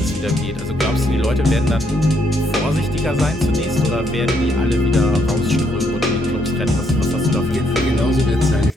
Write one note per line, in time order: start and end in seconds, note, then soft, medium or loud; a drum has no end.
0.00 0.79 F1 loud
0.00 8.70 G#3 medium
0.00 8.70 F4 medium
0.00 3.44 G#4 medium
0.00 6.92 C5 medium
0.07 shaker medium
0.15 closed hi-hat medium
0.29 high conga medium
0.29 shaker medium
0.37 closed hi-hat medium
0.59 closed hi-hat medium
0.80 1.66 C2 loud
0.80 snare loud
0.80 closed hi-hat medium
1.02 closed hi-hat medium
1.24 closed hi-hat medium
1.45 open hi-hat loud
1.45 high conga loud
1.67 kick loud
1.67 closed hi-hat medium
1.80 shaker medium
1.89 2.74 G#1 loud
1.89 closed hi-hat medium
2.02 high conga medium
2.02 shaker medium
2.11 closed hi-hat medium
2.32 closed hi-hat medium
2.32 shaker medium
2.54 snare loud
2.54 closed hi-hat medium
2.76 3.18 G1 loud
2.76 closed hi-hat medium
2.98 closed hi-hat medium
3.19 kick medium
3.19 open hi-hat loud
3.19 high conga loud
3.41 4.27 F1 loud
3.41 6.92 A#3 medium
3.41 kick loud
3.41 closed hi-hat medium
3.55 shaker medium
3.63 closed hi-hat medium
3.76 high conga medium
3.76 shaker medium
3.85 closed hi-hat medium
4.07 closed hi-hat medium
4.28 5.14 C2 loud
4.28 snare loud
4.28 closed hi-hat medium
4.50 closed hi-hat medium
4.72 closed hi-hat medium
4.93 open hi-hat medium
4.93 high conga loud
5.15 kick loud
5.15 closed hi-hat medium
5.28 low conga medium
5.28 shaker medium
5.37 6.66 F1 loud
5.37 closed hi-hat medium
5.50 high conga medium
5.50 shaker medium
5.59 closed hi-hat medium
5.80 closed hi-hat medium
5.80 shaker medium
6.02 snare loud
6.02 closed hi-hat medium
6.24 closed hi-hat medium
6.46 closed hi-hat medium
6.67 kick medium
6.67 open hi-hat medium
6.67 high conga loud
6.89 7.75 F1 loud
6.89 8.70 G#4 medium
6.89 8.70 G5 medium
6.89 kick loud
6.89 closed hi-hat medium
7.02 shaker medium
7.11 closed hi-hat medium
7.24 high conga medium
7.24 shaker medium
7.33 closed hi-hat medium
7.54 closed hi-hat medium
7.76 8.62 C2 loud
7.76 snare loud
7.76 closed hi-hat medium
7.98 closed hi-hat medium
8.19 closed hi-hat medium
8.41 open hi-hat medium
8.41 high conga loud
8.63 kick loud
8.63 closed hi-hat medium